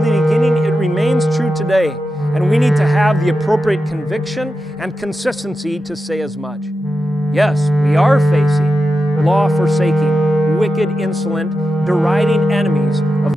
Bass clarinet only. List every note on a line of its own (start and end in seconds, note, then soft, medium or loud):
0.00 0.93 D#3 loud
0.94 1.80 D#3 medium
2.11 3.30 D3 loud
3.29 4.46 D#3 medium
6.81 9.18 D3 loud
9.16 9.23 D#3 loud
9.22 9.30 D3 medium
9.28 11.24 D#3 loud
11.52 12.69 D#3 loud
12.68 13.34 D3 medium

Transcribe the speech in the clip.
the beginning, it remains true today, and we need to have the appropriate conviction and consistency to say as much. Yes, we are facing law forsaking, wicked, insolent, deriding enemies of